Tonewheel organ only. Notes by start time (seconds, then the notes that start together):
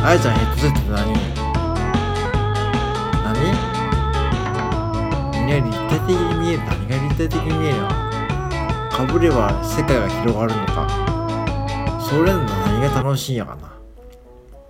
Already playing: A4
1.55 E4
1.76 F#4
1.94 G#4
2.25 B4
2.34 G#4
2.55 G#4
2.95 A4
4.14 G#4
4.32 F#4
4.74 E4
5.13 C#4
5.53 E4
5.92 F#4
6.15 G#4
7.33 F#4
7.52 G4
7.91 A4
8.31 F#4
8.52 E4
8.70 A4
9.08 F#4
9.49 E4
10.50 A4
10.69 G4
11.07 E4
11.49 C#4
11.88 E4
12.09 B4
12.27 A4
12.67 G#4